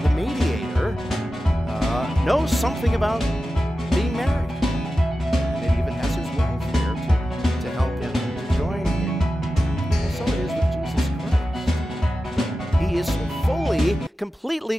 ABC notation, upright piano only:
X:1
M:4/4
L:1/8
Q:"Swing" 1/4=170
K:E
V:1 name="Upright piano"
[dfb] [dfb] [dfb] [dfb] [dfb] [dfb] [dfg] [dfgc'] | [egb] [egb] [egb] [egb] [egb] [egb] [egb] [egb] | [egc'] [egc'] [egc'] [egb] [egb] [egc'] [egb] [egc'] | [egc'] [egb] [egb] [egb] [egb] [egb] [egc'] [egb] |
[egb] [egb] [egb] [egb] [egc'] [egb] [egb] [egb] | [dfb] [dfb] [dfb] [dfb] [dfc'] [dfa] [dfg] [dfb] | [egb] [egb] [egb] [egc'] [egb] [egb] [egc'] [egb] | [egb] [egb] [egb] [egb] [egb] [egb] [egb] [egb] |
[dfb] [dfb] [dfb] [dfb] [dfb] [dfb] [dfb] [dfc'] | [egb] [egb] [egb] [egb] [egb] [egb] [eb] [egb] |]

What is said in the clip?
the mediator uh, knows something about being married and maybe even has his wife there to, to help him and to join him. Well, so it is with Jesus Christ. He is fully, completely